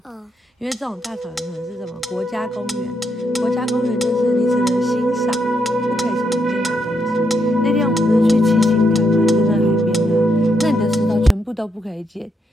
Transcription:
0.71 B3 B4, closed hi-hat
0.78 F#4
0.97 A4
1.04 closed hi-hat
1.10 C#5
1.37 closed hi-hat
1.82 D5
2.03 closed hi-hat
2.69 closed hi-hat
3.02 closed hi-hat
3.35 closed hi-hat
3.68 closed hi-hat
4.01 closed hi-hat
4.67 closed hi-hat
5.33 closed hi-hat
5.66 closed hi-hat
5.99 A3, closed hi-hat
6.08 E4
6.32 closed hi-hat
6.60 G4
6.65 closed hi-hat
6.85 B4
7.31 closed hi-hat
7.97 closed hi-hat
8.30 closed hi-hat
8.63 closed hi-hat
8.96 closed hi-hat
9.29 closed hi-hat
9.95 closed hi-hat
10.60 closed hi-hat
10.93 closed hi-hat
11.26 B1 B3 F#5, kick, closed hi-hat

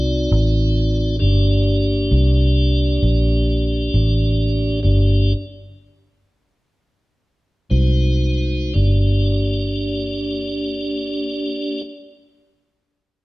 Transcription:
Already playing: C2 C4 D#4 F#4 D5
0.32 A1
1.19 G1 A#3 D4 G4 D5
2.11 C2
3.03 A#1
3.94 A1
4.83 G1 A#3 D4 G4 D5
7.70 C2 G#3 D#4 F#4 C5
8.74 G1 A#3 D4 G4 D5

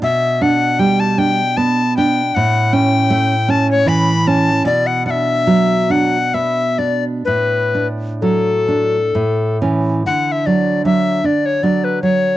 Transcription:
0.02 B2 E5
0.41 D4 F#5
0.79 G3 G5
1.00 A5
1.18 D4 G5
1.57 B3 A5
1.97 D4 G5
2.35 A2 F#5
2.73 C#4 G5
3.10 A3
3.48 C#4 A5
3.71 C#5
3.86 E3 B5
4.27 C#4 A5
4.65 B2 D5
4.87 F#5
5.06 D4 F#5
5.10 E5
5.47 F#3
5.90 D4 F#5
6.34 B3 E5
6.78 D4 D5
7.25 A2 B4
7.75 D4
8.21 F#3 A4
8.68 D4
9.15 A2
9.62 E3 C#4
10.06 D3 F#5
10.28 F#5
10.32 E5
10.46 F#3 D5
10.85 F#3 D4 E5
11.24 D4 D5
11.46 C#5
11.63 F#3 D4 D5
11.84 B4
12.02 F#3 C#5

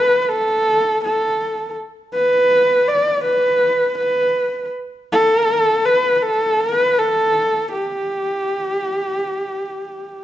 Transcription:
Already playing: B4
0.22 B4
0.29 A4
1.04 A4
2.14 B4
2.87 D5
3.24 B4
3.98 B4
5.12 A4
5.85 B4
6.15 B4
6.22 A4
6.60 B4
6.98 A4
7.72 G4

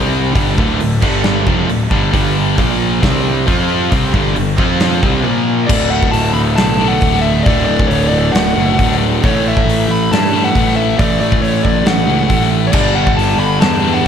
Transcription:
Already playing: C2 C3 G3 C4 G4 D5
0.34 G1 G2 D3 G3 D4 A4 E5, kick, open hi-hat
0.56 D1 D2 A2 D3, kick
0.80 D1 D2 A2, open hi-hat
1.01 G1 G2 D3 G3, kick, crash
1.24 snare
1.46 F1 F2 C3 F3 E5, kick
1.69 D1 D2 A2, open hi-hat
1.91 G1 G2 D3 G3, kick
2.12 G1 G2 D3 G3 A4, kick, open hi-hat
2.57 A#1 A#2 F3 A#3 F4 C5, kick, open hi-hat
3.01 C2 C3 G3 C4 G4 D5, kick, snare, open hi-hat
3.46 F2 F3 C4 F4, kick, open hi-hat
3.90 C2 C3 G3 C4 D4 A4, kick, open hi-hat
4.14 G1 G2 D3 G3, kick
4.36 G1 G2 D3, open hi-hat
4.58 F2 F3 C4 F4 G4, kick
4.80 snare, open hi-hat
5.02 C2 C3 G3 C4 D4 A4, kick
5.23 A#2 F3 A#3 F4 C5
5.67 D1 D2 A2 D4 A4 D5 E5, kick, crash
5.71 D3
5.90 F#5
6.03 kick
6.11 D1 A5, open hi-hat
6.33 D1 B5
6.56 B1 A5, snare, open hi-hat
6.79 A2 D3
6.83 D2
6.88 F#5
7.01 D1 D2 A2, kick, open hi-hat
7.06 D3
7.14 snare
7.21 E5
7.43 D1 D2 D5, kick, open hi-hat
7.48 A2 D3
7.65 D1 D5
7.80 kick
7.87 D1 C#5, open hi-hat
8.08 D1 D5
8.32 D1 F#5, open hi-hat
8.36 snare
8.55 F#1 A2 D3
8.60 D2
8.79 D1 D2 A2, kick, open hi-hat
8.84 D3
8.91 snare
9.22 A1 A2 E3 A3 E4 B4 C#5, kick, open hi-hat
9.48 E5
9.57 kick
9.66 A1, open hi-hat
9.88 A1 B5
10.11 G2 A5, snare, open hi-hat
10.32 A2 E3 A3
10.44 F#5
10.55 A1 A2 E3, kick, open hi-hat
10.59 A3
10.68 snare
10.76 E5
10.98 A1 A2 E3 A3 A4 D5, kick, open hi-hat
11.20 A1 D5
11.32 kick
11.42 A1 C#5, open hi-hat
11.64 A1 D5, kick
11.85 A1 F#5, snare, open hi-hat
12.07 C#2 A2 E3 A3
12.28 A1 A2 E3 A3, kick, open hi-hat
12.41 snare
12.67 C#5
12.72 G1 G2 D3 G3 D4 D5, kick, crash
12.77 G3
12.95 F#5
13.07 kick
13.17 G1 A5, open hi-hat
13.38 G1 B5
13.61 E2 A5, snare, open hi-hat
13.81 D3 G3
13.86 G2
13.94 F#5
14.04 G2

